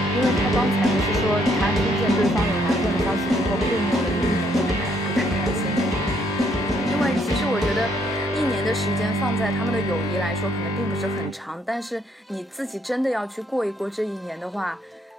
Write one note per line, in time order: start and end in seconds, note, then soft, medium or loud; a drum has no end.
0.00 0.38 G2 loud
0.00 0.36 D3 loud
0.00 0.36 G3 loud
0.07 0.20 G1 medium
0.22 0.36 F2 loud
0.22 snare loud
0.22 crash medium
0.36 0.51 G1 loud
0.36 0.96 G2 medium
0.36 0.98 D3 medium
0.36 0.98 G3 medium
0.36 kick medium
0.53 0.66 G1 loud
0.53 kick loud
0.53 crash medium
0.69 0.82 G2 medium
0.83 0.97 G1 medium
0.83 snare loud
0.83 crash medium
0.98 1.12 G1 loud
0.98 1.59 G2 loud
0.98 1.59 D3 loud
0.98 1.58 G3 loud
0.98 kick medium
1.14 1.28 G1 loud
1.14 kick loud
1.14 crash medium
1.30 1.43 G1 medium
1.44 1.58 G1 loud
1.44 snare loud
1.44 crash medium
1.59 1.74 G1 loud
1.59 2.22 G2 medium
1.59 2.21 D3 medium
1.59 2.21 G3 medium
1.59 kick medium
1.76 1.90 G1 loud
1.76 kick loud
1.76 crash medium
1.91 2.05 G1 medium
2.08 2.20 G1 medium
2.08 snare medium
2.23 2.36 D2 medium
2.23 snare loud
2.36 2.48 F1 medium
2.36 2.96 F2 medium
2.36 2.97 C3 medium
2.36 2.98 F3 medium
2.36 kick loud
2.36 open hi-hat medium
2.54 2.64 F1 medium
2.68 2.79 F1 medium
2.68 snare loud
2.68 open hi-hat medium
2.84 2.95 F1 medium
2.84 kick medium
2.97 3.10 C2 loud
2.97 3.58 F2 medium
2.97 3.60 C3 medium
2.97 3.60 F3 loud
2.97 kick loud
2.97 open hi-hat soft
3.15 3.25 C2 medium
3.30 3.41 F2 medium
3.30 snare loud
3.30 open hi-hat medium
3.46 3.56 F1 medium
3.46 kick medium
3.59 3.72 F1 medium
3.59 4.20 F2 medium
3.59 4.21 C3 medium
3.59 4.22 F3 loud
3.59 kick medium
3.59 open hi-hat medium
3.77 3.87 F1 medium
3.92 4.03 F1 medium
3.92 snare loud
3.92 open hi-hat medium
4.07 4.18 F1 medium
4.07 kick medium
4.21 4.34 F1 loud
4.21 4.67 F2 medium
4.21 4.67 C3 medium
4.21 4.68 F3 medium
4.21 kick medium
4.21 open hi-hat medium
4.39 4.49 F1 medium
4.54 4.65 F1 medium
4.54 snare loud
4.54 open hi-hat medium
4.67 4.80 G1 medium
4.67 5.32 G2 medium
4.67 5.29 D3 loud
4.67 5.30 G3 medium
4.67 kick loud
4.85 4.96 G1 medium
4.85 open hi-hat medium
5.00 5.11 G1 medium
5.16 5.26 G1 medium
5.16 snare loud
5.16 open hi-hat medium
5.31 5.42 G1 medium
5.31 5.90 G2 medium
5.31 5.90 D3 medium
5.31 5.92 G3 medium
5.31 kick medium
5.46 5.57 D2 medium
5.46 kick medium
5.46 open hi-hat medium
5.62 5.72 D2 medium
5.76 5.87 G2 medium
5.76 snare loud
5.76 open hi-hat medium
5.90 6.03 G1 medium
5.90 6.52 G2 medium
5.90 6.51 D3 loud
5.90 6.50 G3 medium
5.90 kick medium
6.08 6.18 G1 medium
6.08 kick medium
6.08 open hi-hat medium
6.23 6.34 G1 medium
6.38 6.49 G1 medium
6.38 snare loud
6.38 open hi-hat medium
6.51 6.65 G1 medium
6.51 7.14 G2 medium
6.51 7.14 D3 medium
6.51 7.13 G3 medium
6.51 kick medium
6.69 6.80 G1 medium
6.69 kick medium
6.69 snare medium
6.85 6.95 G1 medium
6.85 snare medium
6.99 7.21 F2 medium
6.99 snare medium
7.16 snare medium
7.28 7.39 G1 medium
7.28 7.58 G2 medium
7.28 7.61 D3 loud
7.28 kick loud
7.28 snare medium
7.32 7.63 G3 loud
7.59 11.22 G1 medium
7.59 11.23 G2 medium
7.59 11.25 D3 medium
7.59 kick loud
7.59 crash medium
7.63 11.27 G3 loud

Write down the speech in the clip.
因为他刚才不是说他听见对方有男朋友的消息之后别扭了一年都不太不太开心。因为其实我觉得。一年的时间放在他们的友谊来说，可能并不是很长。但是你自己真的要去过一过这一年的话，